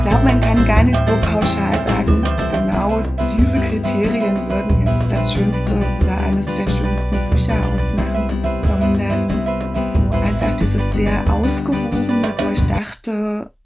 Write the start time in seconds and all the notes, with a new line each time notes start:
0.10 A1 A2 G3 C4 E4 A4 C5 E5 G5, pandeiro, shaker, surdo
0.29 pandeiro, tamborim, shaker
0.41 A4 C5 E5 G5, pandeiro, tamborim, low agogo
0.56 A1 G3 C4 E4 A4 C5 E5 G5, pandeiro, shaker, surdo
0.76 A2 E3, pandeiro, shaker, surdo
0.93 C5 E5 G5, pandeiro, tamborim, high agogo, shaker
1.07 G3 C4 E4 A4 C5 E5 G5, pandeiro, tamborim
1.22 E2, pandeiro, tamborim, shaker, surdo
1.41 E2 A2 G3 C4 E4 A4 C5 E5 G5, pandeiro, tamborim, low agogo, shaker, surdo
1.60 pandeiro, shaker
1.72 A4 C5 E5 G5, pandeiro, tamborim, low agogo, shaker, surdo
1.87 A1 G3 C4 E4 A4 C5 E5 G5, pandeiro, tamborim, shaker, surdo
2.07 D2 E3, pandeiro, high agogo, shaker, surdo
2.23 C5 E5 G5, pandeiro, tamborim, high agogo, shaker
2.37 C2 G3 C4 E4 A4 C5 E5 G5, pandeiro, high agogo, shaker
2.52 C5 E5 G5, pandeiro, tamborim, shaker, surdo
2.71 C2 C3 G3 B3 E4 B4 C5 E5, pandeiro, shaker, surdo
2.89 B4 C5 E5, pandeiro, shaker
3.03 muted cavaquinho stroke, pandeiro, surdo
3.18 G3 B3 E4 B4 C5 E5, pandeiro, shaker, surdo
3.37 G2 E4 B4 C5 E5, pandeiro, shaker, surdo
3.54 G3 B3 E4 B4 C5 E5, pandeiro, shaker
3.69 muted cavaquinho stroke, pandeiro
3.83 G3 B3 E4 B4 C5 E5, pandeiro, shaker, surdo
4.03 C2 C3 G3 B3 E4 B4 C5 E5, pandeiro, shaker, surdo
4.20 B4 C5 E5, pandeiro, shaker
4.36 G3 B3 E4, pandeiro, shaker
4.49 B4 C5 E5, pandeiro, shaker, surdo
4.69 A#1 G2, pandeiro, shaker, surdo
4.86 G3 B3 E4 B4 C5 E5, pandeiro, shaker
5.00 E4 B4 C5 E5, pandeiro
5.15 G3 D4 F4 B4 C5 E5, pandeiro, shaker, surdo
5.35 B1 B2 F4 G4 B4 D5, pandeiro, shaker, surdo
5.52 G4 B4 D5, pandeiro, shaker
5.66 G3 D4 F4, muted cavaquinho stroke, pandeiro, shaker, surdo
5.81 G4 B4 D5, pandeiro, shaker, surdo
6.00 D2 B2 F4 G4 B4 D5, pandeiro, shaker, surdo
6.18 G3 D4 F4 G4 B4 D5, pandeiro, shaker
6.33 muted cavaquinho stroke, pandeiro, shaker
6.47 G3 D4 F4 G4 B4 D5, pandeiro, shaker, surdo
6.66 B1 B2 G3 D4 F4 G4 B4 D5, pandeiro, shaker, surdo
6.83 G4 B4 D5, pandeiro, shaker
6.98 pandeiro, shaker
7.12 G3 D4 F4 G4 B4 D5, pandeiro, shaker, surdo
7.32 B1 B2, pandeiro, shaker, surdo
7.49 G3 D4 F4 G4 B4 D5, pandeiro, shaker
7.63 F4 G4 B4 D5, pandeiro
7.78 G4 B4 D5, pandeiro, shaker, surdo
7.97 C2 C3 G3 B3 E4 B4 C5 E5, pandeiro, shaker, surdo
8.14 B4 C5 E5, pandeiro, shaker
8.29 G3 B3 E4, muted cavaquinho stroke, pandeiro
8.44 B4 C5 E5, pandeiro, shaker, surdo
8.63 G2 E4 B4 C5 E5, pandeiro, shaker, surdo
8.81 G3 B3 E4 B4 C5 E5, pandeiro, shaker
8.95 muted cavaquinho stroke, pandeiro, shaker
9.09 G3 B3 E4 B4 C5 E5, pandeiro, shaker, surdo
9.28 C2 C3 G3 B3 E4 B4 C5 E5, pandeiro, shaker, surdo
9.46 B4 C5 E5, pandeiro, shaker
9.61 pandeiro, shaker
9.74 G3 B3 E4 B4 C5 E5, pandeiro, shaker, surdo
9.95 A1 G2, pandeiro, shaker, surdo
10.12 G3 B3 E4 B4 C5 E5, pandeiro, shaker
10.25 E4 B4 C5 E5, pandeiro
10.41 G3 B3 D4 B4 C5 E5, pandeiro, shaker, surdo
10.60 G1 G2 D4 G4 B4 D5, pandeiro, shaker, surdo
10.78 G4 B4 D5, pandeiro, shaker
10.91 G3 B3 D4, muted cavaquinho stroke, pandeiro, surdo
11.06 G4 B4 D5, pandeiro, shaker, surdo
11.25 D2 D3 D4 G4 B4 D5, pandeiro, shaker, surdo
11.43 G3 B3 D4 G4 B4 D5, pandeiro, shaker
11.57 muted cavaquinho stroke, pandeiro
11.72 G3 B3 D4 G4 B4 D5, pandeiro, shaker, surdo
11.91 G1 G2 G3 B3 D4 G4 B4 D5, pandeiro, shaker, surdo
12.09 G4 B4 D5, pandeiro, shaker
12.24 pandeiro, tamborim
12.37 G3 B3 D4 G4 B4 D5, pandeiro, tamborim, shaker, surdo
12.57 B1 D3, surdo, pandeiro, shaker
12.73 B4 D5